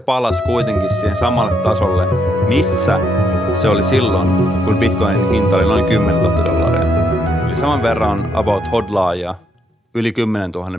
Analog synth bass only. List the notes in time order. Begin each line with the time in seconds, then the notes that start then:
0.30 F#2
0.45 F#2
0.60 C#3
0.75 F#2
0.90 A2
1.05 F#2
1.20 F#2
1.36 C#3
1.51 F#2
1.66 A2
1.81 F#2
1.96 F#2
2.11 C#3
2.27 F#2
2.42 A2
2.57 F#2
2.72 F#2
2.87 C#3
3.03 F#2
3.18 A2
3.33 F#2
3.48 F#2
3.63 C#3
3.78 F#2
3.94 A2
4.09 F#2
4.24 F#2
4.39 C#3
4.54 F#2
4.69 A2
4.84 F#2
4.99 F#2
5.15 B2
5.30 E2
5.45 G#2
5.60 E2
5.75 E2
5.91 B2
6.06 E2
6.21 G#2
6.36 E2
6.51 E2
6.66 B2
6.82 E2
6.97 G#2
7.12 E2
7.27 E2
7.42 B2
7.57 E2
7.72 G#2
7.87 E2
8.03 E2
8.18 B2
8.33 E2
8.48 G#2
8.63 E2
8.78 E2
8.93 B2
9.09 B2
9.24 B2
9.39 E3
9.54 B2
9.69 D#3
9.85 B2